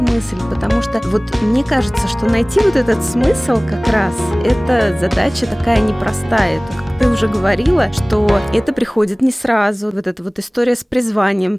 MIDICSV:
0, 0, Header, 1, 5, 480
1, 0, Start_track
1, 0, Key_signature, -5, "major"
1, 0, Tempo, 630915
1, 542, Time_signature, 4, 2, 24, 8
1, 8284, End_track
2, 0, Start_track
2, 0, Title_t, "Grand piano"
2, 0, Program_c, 0, 0
2, 0, Control_c, 0, 64, 127
2, 0, Note_on_c, 0, 56, 57
2, 0, Note_on_c, 0, 58, 60
2, 0, Note_on_c, 0, 60, 52
2, 0, Note_on_c, 0, 63, 69
2, 0, Note_on_c, 0, 68, 73
2, 0, Note_on_c, 0, 70, 81
2, 0, Note_on_c, 0, 72, 81
2, 0, Note_on_c, 0, 75, 90
2, 273, Note_off_c, 0, 75, 0
2, 275, Note_off_c, 0, 60, 0
2, 277, Note_off_c, 0, 63, 0
2, 298, Note_on_c, 0, 53, 54
2, 301, Note_off_c, 0, 58, 0
2, 301, Note_on_c, 0, 58, 50
2, 306, Note_on_c, 0, 61, 59
2, 312, Note_off_c, 0, 70, 0
2, 312, Control_c, 0, 64, 0
2, 314, Note_off_c, 0, 68, 0
2, 314, Note_off_c, 0, 72, 0
2, 315, Note_off_c, 0, 56, 0
2, 432, Control_c, 0, 64, 127
2, 531, Note_on_c, 0, 73, 103
2, 538, Note_off_c, 0, 61, 0
2, 550, Note_on_c, 0, 61, 77
2, 990, Note_off_c, 0, 53, 0
2, 991, Note_off_c, 0, 58, 0
2, 996, Note_off_c, 0, 61, 0
2, 1010, Note_on_c, 0, 70, 74
2, 1028, Note_on_c, 0, 58, 59
2, 1031, Note_off_c, 0, 73, 0
2, 1359, Note_on_c, 0, 68, 82
2, 1360, Note_off_c, 0, 58, 0
2, 1384, Note_on_c, 0, 56, 64
2, 1387, Note_off_c, 0, 70, 0
2, 1477, Note_on_c, 0, 70, 82
2, 1495, Note_off_c, 0, 56, 0
2, 1495, Note_off_c, 0, 68, 0
2, 1504, Note_on_c, 0, 58, 65
2, 1714, Note_on_c, 0, 72, 79
2, 1727, Note_off_c, 0, 58, 0
2, 1737, Note_off_c, 0, 70, 0
2, 1743, Note_on_c, 0, 60, 64
2, 1771, Note_off_c, 0, 72, 0
2, 1797, Note_off_c, 0, 60, 0
2, 1957, Note_on_c, 0, 70, 84
2, 1985, Note_on_c, 0, 58, 68
2, 2217, Note_on_c, 0, 54, 55
2, 2220, Note_on_c, 0, 63, 51
2, 2223, Note_on_c, 0, 65, 56
2, 2234, Control_c, 0, 64, 0
2, 2304, Note_off_c, 0, 70, 0
2, 2319, Note_off_c, 0, 58, 0
2, 2346, Control_c, 0, 64, 127
2, 2437, Note_on_c, 0, 72, 88
2, 2466, Note_on_c, 0, 60, 71
2, 2914, Note_on_c, 0, 70, 79
2, 2915, Note_off_c, 0, 60, 0
2, 2944, Note_on_c, 0, 58, 62
2, 2945, Note_off_c, 0, 72, 0
2, 3169, Note_off_c, 0, 54, 0
2, 3173, Note_off_c, 0, 63, 0
2, 3176, Note_off_c, 0, 65, 0
2, 3180, Note_on_c, 0, 54, 47
2, 3184, Note_on_c, 0, 63, 41
2, 3188, Note_on_c, 0, 65, 54
2, 3278, Note_on_c, 0, 68, 72
2, 3279, Note_off_c, 0, 58, 0
2, 3300, Note_off_c, 0, 70, 0
2, 3303, Note_on_c, 0, 56, 55
2, 3398, Note_off_c, 0, 54, 0
2, 3400, Note_off_c, 0, 63, 0
2, 3402, Note_off_c, 0, 65, 0
2, 3402, Note_on_c, 0, 70, 80
2, 3415, Note_off_c, 0, 56, 0
2, 3415, Note_off_c, 0, 68, 0
2, 3427, Note_on_c, 0, 58, 63
2, 3459, Note_off_c, 0, 70, 0
2, 3481, Note_off_c, 0, 58, 0
2, 3644, Note_on_c, 0, 73, 91
2, 3665, Note_on_c, 0, 61, 63
2, 4104, Note_off_c, 0, 73, 0
2, 4114, Note_off_c, 0, 61, 0
2, 4376, Note_on_c, 0, 72, 85
2, 4377, Note_on_c, 0, 58, 58
2, 4382, Note_on_c, 0, 61, 51
2, 4387, Note_on_c, 0, 66, 59
2, 4396, Control_c, 0, 64, 0
2, 4528, Control_c, 0, 64, 127
2, 4854, Note_on_c, 0, 70, 79
2, 4857, Note_off_c, 0, 58, 0
2, 4869, Note_on_c, 0, 58, 64
2, 4875, Note_off_c, 0, 72, 0
2, 5073, Note_off_c, 0, 61, 0
2, 5075, Note_off_c, 0, 66, 0
2, 5316, Note_off_c, 0, 58, 0
2, 5329, Note_on_c, 0, 73, 89
2, 5348, Note_on_c, 0, 61, 72
2, 5354, Note_off_c, 0, 70, 0
2, 6027, Note_off_c, 0, 73, 0
2, 6036, Note_off_c, 0, 61, 0
2, 6306, Note_on_c, 0, 37, 73
2, 6307, Note_on_c, 0, 73, 89
2, 6308, Note_on_c, 0, 65, 79
2, 6308, Note_on_c, 0, 70, 72
2, 6310, Note_on_c, 0, 68, 74
2, 6315, Control_c, 0, 64, 0
2, 6528, Note_off_c, 0, 37, 0
2, 6529, Note_off_c, 0, 73, 0
2, 6530, Note_off_c, 0, 65, 0
2, 6530, Note_off_c, 0, 70, 0
2, 6531, Note_off_c, 0, 68, 0
2, 8284, End_track
3, 0, Start_track
3, 0, Title_t, "Steel-string acoustic guitar"
3, 0, Program_c, 1, 25
3, 2462, Note_on_c, 1, 51, 72
3, 2467, Note_on_c, 1, 54, 83
3, 2471, Note_on_c, 1, 58, 79
3, 2474, Note_on_c, 1, 63, 83
3, 2477, Note_on_c, 1, 65, 89
3, 2812, Note_off_c, 1, 65, 0
3, 2821, Note_on_c, 1, 65, 52
3, 2823, Note_off_c, 1, 51, 0
3, 2824, Note_off_c, 1, 63, 0
3, 2825, Note_off_c, 1, 54, 0
3, 2827, Note_off_c, 1, 58, 0
3, 2833, Note_on_c, 1, 63, 51
3, 2840, Note_on_c, 1, 58, 45
3, 3179, Note_off_c, 1, 58, 0
3, 3179, Note_on_c, 1, 54, 58
3, 3183, Note_off_c, 1, 65, 0
3, 3186, Note_off_c, 1, 63, 0
3, 3188, Note_on_c, 1, 58, 69
3, 3195, Note_on_c, 1, 63, 75
3, 3199, Note_on_c, 1, 65, 66
3, 3530, Note_off_c, 1, 65, 0
3, 3539, Note_on_c, 1, 65, 56
3, 3541, Note_off_c, 1, 63, 0
3, 3542, Note_off_c, 1, 54, 0
3, 3546, Note_off_c, 1, 58, 0
3, 3550, Note_on_c, 1, 63, 52
3, 3560, Note_on_c, 1, 58, 52
3, 3896, Note_off_c, 1, 58, 0
3, 3898, Note_on_c, 1, 54, 59
3, 3902, Note_off_c, 1, 63, 0
3, 3902, Note_off_c, 1, 65, 0
3, 3905, Note_on_c, 1, 58, 69
3, 3911, Note_on_c, 1, 63, 58
3, 3919, Note_on_c, 1, 65, 60
3, 4134, Note_off_c, 1, 54, 0
3, 4143, Note_on_c, 1, 54, 61
3, 4145, Note_off_c, 1, 58, 0
3, 4148, Note_off_c, 1, 63, 0
3, 4151, Note_off_c, 1, 65, 0
3, 4152, Note_on_c, 1, 58, 67
3, 4158, Note_on_c, 1, 63, 61
3, 4164, Note_on_c, 1, 65, 73
3, 4382, Note_off_c, 1, 54, 0
3, 4385, Note_off_c, 1, 58, 0
3, 4385, Note_on_c, 1, 42, 77
3, 4387, Note_on_c, 1, 49, 81
3, 4391, Note_off_c, 1, 63, 0
3, 4391, Note_on_c, 1, 54, 81
3, 4394, Note_off_c, 1, 65, 0
3, 4394, Note_on_c, 1, 58, 75
3, 4396, Note_on_c, 1, 61, 90
3, 4398, Note_on_c, 1, 66, 89
3, 4733, Note_off_c, 1, 66, 0
3, 4742, Note_off_c, 1, 61, 0
3, 4742, Note_on_c, 1, 66, 53
3, 4745, Note_off_c, 1, 42, 0
3, 4746, Note_off_c, 1, 49, 0
3, 4747, Note_off_c, 1, 58, 0
3, 4748, Note_off_c, 1, 54, 0
3, 4751, Note_on_c, 1, 61, 52
3, 4756, Note_on_c, 1, 58, 44
3, 4761, Note_on_c, 1, 54, 50
3, 5090, Note_off_c, 1, 54, 0
3, 5097, Note_off_c, 1, 58, 0
3, 5099, Note_on_c, 1, 54, 61
3, 5103, Note_off_c, 1, 61, 0
3, 5103, Note_off_c, 1, 66, 0
3, 5106, Note_on_c, 1, 58, 66
3, 5112, Note_on_c, 1, 61, 66
3, 5119, Note_on_c, 1, 66, 71
3, 5453, Note_off_c, 1, 66, 0
3, 5461, Note_off_c, 1, 61, 0
3, 5462, Note_off_c, 1, 54, 0
3, 5462, Note_on_c, 1, 66, 65
3, 5465, Note_off_c, 1, 58, 0
3, 5470, Note_on_c, 1, 61, 58
3, 5478, Note_on_c, 1, 58, 56
3, 5481, Note_on_c, 1, 54, 53
3, 5810, Note_off_c, 1, 54, 0
3, 5818, Note_off_c, 1, 58, 0
3, 5819, Note_on_c, 1, 54, 58
3, 5823, Note_off_c, 1, 66, 0
3, 5825, Note_off_c, 1, 61, 0
3, 5827, Note_on_c, 1, 58, 59
3, 5834, Note_on_c, 1, 61, 68
3, 5838, Note_on_c, 1, 66, 65
3, 6055, Note_off_c, 1, 54, 0
3, 6059, Note_off_c, 1, 58, 0
3, 6064, Note_on_c, 1, 54, 64
3, 6068, Note_off_c, 1, 61, 0
3, 6068, Note_on_c, 1, 58, 65
3, 6071, Note_off_c, 1, 66, 0
3, 6077, Note_on_c, 1, 61, 75
3, 6081, Note_on_c, 1, 66, 69
3, 6297, Note_on_c, 1, 49, 71
3, 6298, Note_off_c, 1, 54, 0
3, 6301, Note_on_c, 1, 53, 73
3, 6305, Note_off_c, 1, 58, 0
3, 6308, Note_off_c, 1, 61, 0
3, 6308, Note_on_c, 1, 56, 80
3, 6311, Note_on_c, 1, 65, 80
3, 6312, Note_off_c, 1, 66, 0
3, 6315, Note_on_c, 1, 70, 82
3, 6493, Note_off_c, 1, 49, 0
3, 6495, Note_off_c, 1, 53, 0
3, 6498, Note_off_c, 1, 56, 0
3, 6500, Note_off_c, 1, 65, 0
3, 6502, Note_off_c, 1, 70, 0
3, 8284, End_track
4, 0, Start_track
4, 0, Title_t, "Fingered electric bass"
4, 0, Program_c, 2, 33
4, 62, Note_on_c, 2, 32, 88
4, 259, Note_off_c, 2, 32, 0
4, 297, Note_on_c, 2, 34, 85
4, 693, Note_off_c, 2, 34, 0
4, 780, Note_on_c, 2, 34, 86
4, 978, Note_off_c, 2, 34, 0
4, 1022, Note_on_c, 2, 34, 94
4, 1219, Note_off_c, 2, 34, 0
4, 1256, Note_on_c, 2, 34, 93
4, 1456, Note_off_c, 2, 34, 0
4, 1501, Note_on_c, 2, 34, 98
4, 1698, Note_off_c, 2, 34, 0
4, 1737, Note_on_c, 2, 34, 94
4, 1936, Note_off_c, 2, 34, 0
4, 1979, Note_on_c, 2, 34, 84
4, 2178, Note_off_c, 2, 34, 0
4, 2216, Note_on_c, 2, 39, 98
4, 2613, Note_off_c, 2, 39, 0
4, 2698, Note_on_c, 2, 39, 91
4, 2897, Note_off_c, 2, 39, 0
4, 2943, Note_on_c, 2, 39, 89
4, 3140, Note_off_c, 2, 39, 0
4, 3178, Note_on_c, 2, 39, 82
4, 3377, Note_off_c, 2, 39, 0
4, 3419, Note_on_c, 2, 39, 94
4, 3618, Note_off_c, 2, 39, 0
4, 3656, Note_on_c, 2, 39, 94
4, 3856, Note_off_c, 2, 39, 0
4, 3901, Note_on_c, 2, 39, 96
4, 4099, Note_off_c, 2, 39, 0
4, 4142, Note_on_c, 2, 29, 86
4, 4340, Note_off_c, 2, 29, 0
4, 4384, Note_on_c, 2, 30, 87
4, 4581, Note_off_c, 2, 30, 0
4, 4618, Note_on_c, 2, 30, 97
4, 4817, Note_off_c, 2, 30, 0
4, 4868, Note_on_c, 2, 30, 105
4, 5063, Note_off_c, 2, 30, 0
4, 5103, Note_on_c, 2, 30, 95
4, 5300, Note_off_c, 2, 30, 0
4, 5346, Note_on_c, 2, 30, 108
4, 5542, Note_off_c, 2, 30, 0
4, 5589, Note_on_c, 2, 30, 90
4, 5784, Note_off_c, 2, 30, 0
4, 5827, Note_on_c, 2, 30, 92
4, 6023, Note_off_c, 2, 30, 0
4, 6068, Note_on_c, 2, 36, 92
4, 6263, Note_off_c, 2, 36, 0
4, 6306, Note_on_c, 2, 37, 82
4, 6529, Note_off_c, 2, 37, 0
4, 8284, End_track
5, 0, Start_track
5, 0, Title_t, "Drums"
5, 60, Note_on_c, 9, 39, 81
5, 62, Note_on_c, 9, 36, 98
5, 64, Note_on_c, 9, 38, 101
5, 64, Note_on_c, 9, 42, 90
5, 136, Note_off_c, 9, 39, 0
5, 138, Note_off_c, 9, 36, 0
5, 140, Note_off_c, 9, 38, 0
5, 140, Note_off_c, 9, 42, 0
5, 299, Note_on_c, 9, 42, 71
5, 375, Note_off_c, 9, 42, 0
5, 420, Note_on_c, 9, 43, 60
5, 496, Note_off_c, 9, 43, 0
5, 537, Note_on_c, 9, 42, 84
5, 539, Note_on_c, 9, 36, 97
5, 613, Note_off_c, 9, 42, 0
5, 615, Note_off_c, 9, 36, 0
5, 779, Note_on_c, 9, 42, 66
5, 855, Note_off_c, 9, 42, 0
5, 1014, Note_on_c, 9, 39, 73
5, 1018, Note_on_c, 9, 38, 84
5, 1020, Note_on_c, 9, 42, 89
5, 1023, Note_on_c, 9, 36, 95
5, 1090, Note_off_c, 9, 39, 0
5, 1094, Note_off_c, 9, 38, 0
5, 1096, Note_off_c, 9, 42, 0
5, 1099, Note_off_c, 9, 36, 0
5, 1263, Note_on_c, 9, 42, 59
5, 1339, Note_off_c, 9, 42, 0
5, 1378, Note_on_c, 9, 43, 59
5, 1454, Note_off_c, 9, 43, 0
5, 1503, Note_on_c, 9, 36, 104
5, 1505, Note_on_c, 9, 42, 82
5, 1579, Note_off_c, 9, 36, 0
5, 1581, Note_off_c, 9, 42, 0
5, 1741, Note_on_c, 9, 42, 61
5, 1742, Note_on_c, 9, 43, 64
5, 1817, Note_off_c, 9, 42, 0
5, 1818, Note_off_c, 9, 43, 0
5, 1976, Note_on_c, 9, 39, 88
5, 1980, Note_on_c, 9, 38, 109
5, 1980, Note_on_c, 9, 42, 85
5, 1981, Note_on_c, 9, 36, 90
5, 2052, Note_off_c, 9, 39, 0
5, 2056, Note_off_c, 9, 38, 0
5, 2056, Note_off_c, 9, 42, 0
5, 2057, Note_off_c, 9, 36, 0
5, 2218, Note_on_c, 9, 42, 70
5, 2294, Note_off_c, 9, 42, 0
5, 2336, Note_on_c, 9, 43, 58
5, 2412, Note_off_c, 9, 43, 0
5, 2460, Note_on_c, 9, 42, 90
5, 2461, Note_on_c, 9, 36, 104
5, 2536, Note_off_c, 9, 42, 0
5, 2537, Note_off_c, 9, 36, 0
5, 2701, Note_on_c, 9, 42, 64
5, 2777, Note_off_c, 9, 42, 0
5, 2936, Note_on_c, 9, 39, 68
5, 2940, Note_on_c, 9, 38, 96
5, 2942, Note_on_c, 9, 42, 85
5, 2944, Note_on_c, 9, 36, 99
5, 3013, Note_off_c, 9, 39, 0
5, 3016, Note_off_c, 9, 38, 0
5, 3018, Note_off_c, 9, 42, 0
5, 3020, Note_off_c, 9, 36, 0
5, 3180, Note_on_c, 9, 42, 67
5, 3256, Note_off_c, 9, 42, 0
5, 3295, Note_on_c, 9, 43, 59
5, 3372, Note_off_c, 9, 43, 0
5, 3420, Note_on_c, 9, 42, 83
5, 3422, Note_on_c, 9, 36, 106
5, 3496, Note_off_c, 9, 42, 0
5, 3498, Note_off_c, 9, 36, 0
5, 3658, Note_on_c, 9, 42, 57
5, 3734, Note_off_c, 9, 42, 0
5, 3895, Note_on_c, 9, 39, 92
5, 3899, Note_on_c, 9, 38, 104
5, 3899, Note_on_c, 9, 42, 86
5, 3902, Note_on_c, 9, 36, 100
5, 3971, Note_off_c, 9, 39, 0
5, 3975, Note_off_c, 9, 38, 0
5, 3975, Note_off_c, 9, 42, 0
5, 3978, Note_off_c, 9, 36, 0
5, 4137, Note_on_c, 9, 42, 71
5, 4213, Note_off_c, 9, 42, 0
5, 4262, Note_on_c, 9, 43, 64
5, 4338, Note_off_c, 9, 43, 0
5, 4383, Note_on_c, 9, 36, 110
5, 4383, Note_on_c, 9, 42, 91
5, 4459, Note_off_c, 9, 36, 0
5, 4459, Note_off_c, 9, 42, 0
5, 4625, Note_on_c, 9, 42, 72
5, 4701, Note_off_c, 9, 42, 0
5, 4861, Note_on_c, 9, 39, 75
5, 4865, Note_on_c, 9, 38, 96
5, 4867, Note_on_c, 9, 42, 95
5, 4868, Note_on_c, 9, 36, 98
5, 4937, Note_off_c, 9, 39, 0
5, 4941, Note_off_c, 9, 38, 0
5, 4943, Note_off_c, 9, 42, 0
5, 4944, Note_off_c, 9, 36, 0
5, 5107, Note_on_c, 9, 42, 67
5, 5183, Note_off_c, 9, 42, 0
5, 5228, Note_on_c, 9, 43, 60
5, 5304, Note_off_c, 9, 43, 0
5, 5348, Note_on_c, 9, 36, 109
5, 5350, Note_on_c, 9, 42, 89
5, 5424, Note_off_c, 9, 36, 0
5, 5426, Note_off_c, 9, 42, 0
5, 5585, Note_on_c, 9, 42, 61
5, 5661, Note_off_c, 9, 42, 0
5, 5827, Note_on_c, 9, 36, 101
5, 5827, Note_on_c, 9, 48, 53
5, 5903, Note_off_c, 9, 36, 0
5, 5904, Note_off_c, 9, 48, 0
5, 6068, Note_on_c, 9, 45, 88
5, 6144, Note_off_c, 9, 45, 0
5, 6184, Note_on_c, 9, 43, 90
5, 6260, Note_off_c, 9, 43, 0
5, 6305, Note_on_c, 9, 49, 83
5, 6307, Note_on_c, 9, 36, 108
5, 6382, Note_off_c, 9, 49, 0
5, 6383, Note_off_c, 9, 36, 0
5, 8284, End_track
0, 0, End_of_file